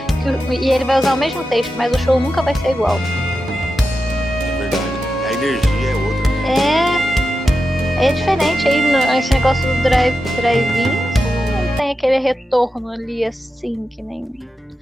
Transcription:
Already playing: clean electric guitar B3 E4 G#4, cello C#4
0.08 fingered electric bass D#2, clean electric guitar D#3, string section B4 F#5 D#6, kick, closed hi-hat
0.12 cello D#4
0.40 clean electric guitar B3, cello B3, closed hi-hat
0.70 cello C#4, clean electric guitar B4, closed hi-hat
1.01 cello B3, clean electric guitar D#4, snare, closed hi-hat
1.32 clean electric guitar B4, closed hi-hat
1.63 clean electric guitar D#4, closed hi-hat
1.93 fingered electric bass E2, clean electric guitar E3, string section E5 C#6, kick, closed hi-hat
2.24 clean electric guitar C#4, closed hi-hat
2.55 clean electric guitar B4, kick, closed hi-hat
2.86 fingered electric bass F2, clean electric guitar F3, string section A4 F5 D#6, cello F5, snare
3.04 snare
3.17 clean electric guitar A4, high tom
3.33 mid tom
3.48 clean electric guitar D#4, cello F5, mid tom
3.63 floor tom
3.78 fingered electric bass A#1, clean electric guitar A#2, steel-string acoustic guitar G#3, kick, crash
3.82 cello D#5
4.09 steel-string acoustic guitar G#3, clean electric guitar C#4, ride
4.40 steel-string acoustic guitar C#4, clean electric guitar F4, ride
4.71 steel-string acoustic guitar G#3, clean electric guitar G#3, cello C#5, snare, ride
5.02 steel-string acoustic guitar C#4, clean electric guitar A#4, ride
5.32 clean electric guitar C#4, steel-string acoustic guitar F4, ride
5.63 fingered electric bass G#1, clean electric guitar G#2, steel-string acoustic guitar D#3, cello C5, kick, ride
5.94 steel-string acoustic guitar G#3, clean electric guitar C4, ride
6.25 steel-string acoustic guitar C4, clean electric guitar D#4, kick, ride
6.55 steel-string acoustic guitar G#3, clean electric guitar G#3, cello F5, snare, ride
6.86 steel-string acoustic guitar C4, clean electric guitar G#4, ride
7.17 clean electric guitar C4, steel-string acoustic guitar F4, kick, ride
7.47 fingered electric bass F1, steel-string acoustic guitar D#3, clean electric guitar F3, cello D#5, kick, ride
7.79 steel-string acoustic guitar A3, clean electric guitar C4, ride
8.09 steel-string acoustic guitar C4, clean electric guitar D#4, ride
8.39 clean electric guitar A3, steel-string acoustic guitar A3, cello F5, snare, ride
8.71 steel-string acoustic guitar C4, clean electric guitar A4, ride
9.01 clean electric guitar C4, steel-string acoustic guitar F4, ride
9.32 fingered electric bass F1, steel-string acoustic guitar D#3, clean electric guitar F3, cello F5, kick, ride
9.62 steel-string acoustic guitar G#3, clean electric guitar C4, ride
9.93 steel-string acoustic guitar C4, clean electric guitar D#4, kick, ride
10.24 clean electric guitar G#3, steel-string acoustic guitar G#3, cello F5, snare
10.54 steel-string acoustic guitar C4, clean electric guitar G#4, high tom
10.69 mid tom
10.85 clean electric guitar C4, steel-string acoustic guitar F4, mid tom
11.15 fingered electric bass A#1, clean electric guitar A#2, steel-string acoustic guitar G#3, string section A#3 G#4 C#5, cello D#5, kick, splash
11.47 steel-string acoustic guitar G#3, clean electric guitar C#4, ride

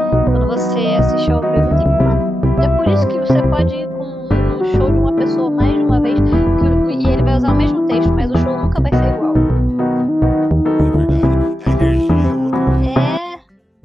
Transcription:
Already playing: ambient pad D#3 F#3 B3
0.00 soft synth lead D#5
0.13 fm bass B1, grand piano F#3 B3 D#4 F#4
0.27 fm bass B1, soft synth lead B4
0.56 grand piano F#3 B3 D#4 F#4
0.85 soft synth lead D#5
0.99 fm bass B1, grand piano F#3 B3 D#4 F#4
1.28 fm bass D#2
1.42 grand piano F#3 B3 D#4 F#4, soft synth lead D#5
1.57 fm bass D2
1.71 fm bass D2, soft synth lead E5
1.86 fm bass C#2
2.00 fm bass C2, ambient pad E3 G3 C4, grand piano G3 C4 E4 G4
2.43 fm bass C2, grand piano G3 C4 E4 G4
2.58 fm bass C2, soft synth lead E5
2.86 fm bass G2, grand piano G3 C4 E4 G4, soft synth lead D5
3.01 soft synth lead C5
3.29 fm bass C3, grand piano G3 C4 E4 G4
3.44 fm bass C2
3.59 fm bass E2
4.31 fm bass G1, grand piano D3 G3 A3 D4 G4
4.60 soft synth lead F#4
4.74 fm bass G1, grand piano D3 G3 A3 D4 G4
4.88 fm bass G1, soft synth lead E4
5.17 grand piano D3 G3 A3 D4 G4
5.46 soft synth lead D4
5.60 fm bass G1, grand piano D3 G3 A3 D4 G4
5.75 soft synth lead D4
5.89 fm bass A1
6.04 grand piano D3 G3 A3 D4 G4
6.18 fm bass G1
6.32 fm bass E1, grand piano E3 G3 B3 E4 G4, soft synth lead E4
6.47 fm bass F1
6.61 fm bass E1, soft synth lead E4
6.90 soft synth lead C4
7.05 fm bass E1, grand piano E3 G3 B3 E4 G4
7.19 fm bass B1, soft synth lead B3
7.48 fm bass G1, grand piano E3 G3 B3 E4 G4, soft synth lead D4
7.77 soft synth lead E4
7.91 grand piano E3 G3 B3 E4 G4
8.06 fm bass E1
8.20 soft synth lead B3
8.34 fm bass E2, grand piano E3 G3 B3 E4 G4
8.63 fm bass E1
8.78 fm bass C2
8.92 fm bass B1, grand piano D#3 F#3 B3 D#4 F#4
9.21 soft synth lead D#4
9.35 fm bass B1, grand piano D#3 F#3 B3 D#4 A4
9.50 fm bass B1, soft synth lead B3
9.79 grand piano D#3 F#3 B3 D#4 F#4
10.08 soft synth lead D#4
10.22 fm bass B1, grand piano D#3 F#3 B3 D#4 F#4
10.51 fm bass D#2
10.65 grand piano D#3 F#3 B3 D#4 A4, soft synth lead D#4
10.80 fm bass D2
10.94 fm bass D2, soft synth lead E4
11.09 fm bass C#2
11.23 fm bass C2, grand piano E3 G3 C4 E4 G4
11.66 fm bass C2, grand piano E3 G3 C4 E4 G4
11.81 fm bass C2, soft synth lead E4
12.09 fm bass E2, grand piano E3 G3 C4 E4 G4, soft synth lead D4
12.24 soft synth lead C4
12.53 grand piano E3 G3 C4 E4 F#4
12.67 fm bass C2
12.96 fm bass C3, grand piano E3 G3 C4 E4 G4 E5

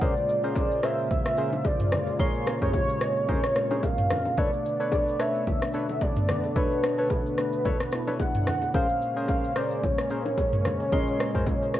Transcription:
0.01 tine electric piano A#2 C#3 G#3 C5, analog synth pad C#3 G#3 A#3 F4, synth stab C#4 G#4 A#4 C5, soft synth lead D5, kick, low conga, shaker
0.16 shaker
0.29 shaker
0.43 synth stab C#4 G#4 A#4 C5, shaker
0.55 soft synth lead D5, kick, high bongo, shaker
0.72 shaker
0.83 tine electric piano A#2 G#3 C#4 C5, synth stab C#4 G#4 A#4 C5, soft synth lead E5, cross-stick, shaker
0.98 shaker
1.11 soft synth lead E5, kick, low conga, shaker
1.26 cross-stick, shaker
1.37 tine electric piano A#2 C#3 G#3 C5, synth stab C#4 G#4 A#4 C5, shaker
1.53 low bongo, shaker
1.65 soft synth lead D5, kick, high bongo, shaker
1.79 mid tom, shaker
1.92 cross-stick, low bongo, low conga, shaker
2.07 high bongo, shaker
2.19 tine electric piano A#2 G#3 C#4 C#5, synth stab C#4 G#4 A#4 C6, soft synth lead C#5, kick, low conga, shaker
2.34 shaker
2.47 cross-stick, high bongo, low bongo, shaker
2.62 tine electric piano A#2 G#3 C#4 G4, synth stab C#4 G#4 A#4 C5, soft synth lead C#5, kick, mid tom, shaker
2.73 kick, high bongo, shaker
2.90 shaker
3.01 tine electric piano A#2 G#3 C4 D#5, cross-stick, shaker
3.09 tine electric piano C#4
3.16 shaker
3.28 synth stab C#4 G#4 A#4 C5, kick, low conga, shaker
3.44 cross-stick, shaker
3.55 tine electric piano A#2 G#3 C4 A#4, cross-stick, shaker
3.63 tine electric piano C#4
3.71 synth stab C#4 G#4 A#4 C5, low bongo, shaker
3.83 soft synth lead F5, kick, high bongo, shaker
3.98 mid tom, shaker
4.10 cross-stick, low bongo, low conga, shaker
4.25 high bongo, low bongo, shaker
4.38 tine electric piano B2 A3 D4 D5, analog synth pad D3 A3 B3 D4, synth stab D4 A4 B4 C#5, soft synth lead D5, kick, low conga, shaker
4.53 shaker
4.65 shaker
4.80 synth stab D4 A4 B4 C#5, shaker
4.92 soft synth lead D5, kick, high bongo, shaker
5.08 shaker
5.19 tine electric piano B2 A3 C#4 C#5, synth stab D4 A4 B4 C#5, soft synth lead E5, cross-stick, shaker
5.27 tine electric piano D4
5.35 shaker
5.47 soft synth lead E5, kick, low conga, shaker
5.62 cross-stick, shaker
5.74 tine electric piano B2 A3 D4 A4, synth stab D4 A4 B4 C#5, shaker
5.89 low bongo, shaker
6.01 soft synth lead D5, kick, high bongo, shaker
6.16 mid tom, shaker
6.29 cross-stick, low bongo, low conga, shaker
6.44 high bongo, shaker
6.56 tine electric piano B2 A3 D4 C#5, synth stab D4 A4 B4 C#5, soft synth lead B4, kick, low conga, shaker
6.71 shaker
6.83 cross-stick, shaker
6.98 tine electric piano B2 A3 D4 A4, synth stab D4 A4 B4 C#5, soft synth lead B4, shaker
7.10 kick, high bongo, shaker
7.26 shaker
7.38 tine electric piano B2 A3 D4 B4, cross-stick, shaker
7.53 shaker
7.65 synth stab D4 A4 B4 C#5, kick, low conga, shaker
7.80 cross-stick, shaker
7.92 tine electric piano B2 A3 D4 E4, cross-stick, shaker
8.07 synth stab D4 A4 B4 C#5, low bongo, shaker
8.19 soft synth lead F#5, kick, high bongo, shaker
8.34 mid tom, shaker
8.47 cross-stick, low bongo, low conga, shaker
8.62 high bongo, shaker
8.74 tine electric piano A#2 G#3 C#4 C5, analog synth pad C#3 G#3 A#3 C#4, synth stab C#4 G#4 A#4 C5, soft synth lead F5, kick, low conga, shaker
8.89 shaker
9.02 shaker
9.16 synth stab C#4 G#4 A#4 C5, shaker
9.28 soft synth lead F5, kick, high bongo, shaker
9.44 shaker
9.56 tine electric piano A#2 G#3 C#4 C5, synth stab C#4 G#4 A#4 C5, soft synth lead D5, cross-stick, shaker
9.71 shaker
9.84 soft synth lead C#5, kick, low conga, shaker
9.98 cross-stick, shaker
10.10 tine electric piano A#2 G#3 C#4 A#4, synth stab C#4 G#4 A#4 C5, shaker
10.25 low bongo, shaker
10.38 kick, high bongo, shaker
10.52 mid tom, shaker
10.65 cross-stick, low bongo, low conga, shaker
10.80 high bongo, shaker
10.92 tine electric piano A#2 G#3 C#4 D#5, synth stab C#4 G#4 A#4 C6, kick, low conga, shaker
11.07 shaker
11.19 cross-stick, high bongo, shaker
11.34 tine electric piano A#2 G#3 C#4 C#5, synth stab C#4 G#4 A#4 C5, kick, mid tom, shaker
11.46 kick, high bongo, shaker
11.62 shaker
11.74 tine electric piano A#2 G#3 C#4 C#5, cross-stick, shaker

